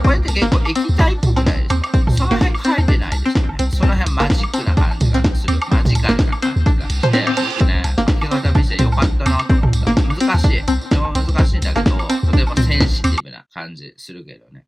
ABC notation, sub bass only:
X:1
M:4/4
L:1/16
Q:"Swing 16ths" 1/4=127
K:Cm
V:1 name="Sub bass" clef=bass
z C,, C,, G,,, z3 E,, z2 C,,3 G,,, E,, z | z C,, C,, G,,, z3 E,, z G,,, C,, z2 G,,, C,, C,, | z C,, C,, G,,, z3 E,, z2 C,,3 G,,, E,, z | z C,, C,, G,,, z3 E,, z G,,, C,, z4 z |
z C,, C,, G,,, z3 E,, z2 C,,3 G,,, E,, z | z C,, C,, G,,, z3 E,, z G,,, C,, z2 G,,, C,, C,, | z C,, C,, G,,, z3 E,, z2 C,,3 G,,, E,, z |]